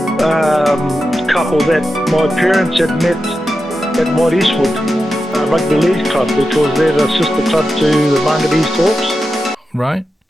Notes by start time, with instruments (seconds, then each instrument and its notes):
Already playing: analog synth pad C#3 A3 C#5 G#5, grand piano F#3 A3 C#4 F#4, riser
0.07 supersaw synth F#3 A3 C#4 A4 C#5, synth pluck C#6, closed hi-hat
0.19 snare, closed hi-hat
0.31 supersaw synth F#3 A3 C#4 A4 C#5, synth pluck C#6, closed hi-hat
0.43 open hi-hat
0.54 closed hi-hat
0.65 analog synth pad F#2 D3 B3 F#4 B4, grand piano F#3 B3 D4 F#4, supersaw synth F#3 B3 D4 B4 D5, synth pluck D6, snare, closed hi-hat
0.78 closed hi-hat
0.89 open hi-hat
1.01 supersaw synth F#3 B3 D4 B4 E5, synth pluck E6, closed hi-hat
1.13 snare, closed hi-hat
1.25 closed hi-hat
1.36 supersaw synth F#3 B3 D4 B4 D5, synth pluck D6, open hi-hat
1.48 closed hi-hat
1.60 supersaw synth F#3 B3 D4 B4 C#5, synth pluck C#6, snare, closed hi-hat
1.72 closed hi-hat
1.83 open hi-hat
1.95 supersaw synth F#3 B3 D4 B4 D5, synth pluck D6, closed hi-hat
2.07 snare, closed hi-hat
2.18 supersaw synth F#3 B3 D4 B4 D5, synth pluck D6, closed hi-hat
2.29 grand piano F#3 B3 D4 F#4, open hi-hat
2.42 closed hi-hat
2.52 analog synth pad F#2 E3 G#4, grand piano G#3 B3 E4 G#4, supersaw synth G#3 B3 E4 B4 E5, synth pluck E6, snare, closed hi-hat
2.65 closed hi-hat
2.77 open hi-hat
2.89 supersaw synth G#3 B3 E4 B4 F#5, synth pluck F#6, closed hi-hat
3.00 snare, closed hi-hat
3.12 closed hi-hat
3.24 supersaw synth G#3 B3 E4 B4 E5, synth pluck E6, open hi-hat
3.36 closed hi-hat
3.47 supersaw synth G#3 B3 E4 B4 D5, synth pluck D6, snare, closed hi-hat
3.59 closed hi-hat
3.69 grand piano G#3 B3 E4 G#4, open hi-hat
3.82 supersaw synth G#3 B3 E4 B4 E5, synth pluck E6, closed hi-hat
3.94 snare, closed hi-hat
4.06 supersaw synth G#3 B3 E4 B4 E5, synth pluck E6, closed hi-hat
4.18 open hi-hat
4.29 closed hi-hat
4.40 analog synth pad C#3 A3 F#4 C#5, grand piano F#3 A3 C#4 F#4, supersaw synth F#3 A3 C#4 A4 C#5, synth pluck C#6, snare, closed hi-hat
4.53 closed hi-hat
4.64 snare, open hi-hat
4.76 supersaw synth F#3 A3 C#4 A4 E5, synth pluck E6, closed hi-hat
4.88 snare, closed hi-hat
5.00 closed hi-hat
5.11 supersaw synth F#3 A3 C#4 A4 C#5, synth pluck C#6, snare, open hi-hat
5.23 closed hi-hat
5.34 grand piano F#3 A3 C#4 F#4, supersaw synth F#3 A3 C#4 A4 C#5, synth pluck C#6, snare, closed hi-hat
5.46 closed hi-hat
5.58 snare, open hi-hat
5.70 supersaw synth F#3 A3 C#4 A4 E5, synth pluck E6, closed hi-hat
5.82 snare, closed hi-hat
5.93 closed hi-hat
6.05 supersaw synth F#3 A3 C#4 A4 C#5, synth pluck C#6, snare, open hi-hat
6.17 closed hi-hat
6.27 grand piano F#3 A3 C#4 F#4, supersaw synth F#3 A3 C#4 A4 C#5, analog synth pad B4, synth pluck C#6, snare, closed hi-hat
6.40 closed hi-hat
6.52 snare, open hi-hat
6.64 supersaw synth F#3 A3 C#4 A4 E5, synth pluck E6, closed hi-hat
6.76 snare, closed hi-hat
6.87 closed hi-hat
6.99 supersaw synth F#3 A3 C#4 A4 C#5, synth pluck C#6, snare, open hi-hat
7.11 closed hi-hat
7.21 grand piano F#3 A3 C#4 F#4, supersaw synth F#3 A3 C#4 A4 C#5, synth pluck C#6, snare, closed hi-hat
7.34 closed hi-hat
7.46 snare, open hi-hat
7.58 supersaw synth F#3 A3 C#4 A4 E5, synth pluck E6, closed hi-hat
7.69 snare, closed hi-hat
7.81 closed hi-hat
7.93 supersaw synth F#3 A3 C#4 A4 C#5, synth pluck C#6, snare, open hi-hat
8.04 closed hi-hat
8.15 analog synth pad F#2 D3 B3, grand piano F#3 A3 C#4 F#4, supersaw synth F#3 A3 C#4 A4 C#5, synth pluck C#6, snare, closed hi-hat
8.28 snare, closed hi-hat
8.40 snare, open hi-hat
8.51 supersaw synth F#3 A3 C#4 A4 E5, synth pluck E6, snare, closed hi-hat
8.62 grand piano F#3 A3 C#4 F#4, supersaw synth F#3 A3 C#4 A4 C#5, synth pluck C#6, snare, closed hi-hat
8.75 snare, closed hi-hat
8.86 snare, open hi-hat
8.98 supersaw synth F#3 A3 C#4 A4 E5, synth pluck E6, snare, closed hi-hat
9.09 grand piano F#3 A3 C#4 F#4, supersaw synth F#3 A3 C#4 A4 C#5, synth pluck C#6, snare, closed hi-hat
9.22 snare, closed hi-hat
9.33 snare, open hi-hat
9.45 supersaw synth F#3 A3 C#4 A4 E5, synth pluck E6, snare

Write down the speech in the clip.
um, couple that my parents had met at White Eastwood uh, Rugby League Club because they're the sister club to the Mangere East Hawks. Right?